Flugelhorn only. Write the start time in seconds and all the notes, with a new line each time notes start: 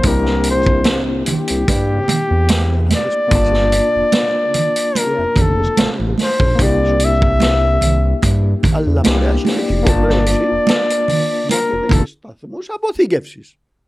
0.07 A#4
0.50 C5
1.32 G4
2.95 D5
4.98 A#4
5.41 A4
6.23 C5
6.62 D5
7.04 E5
9.49 D5
11.51 A#4
11.93 A4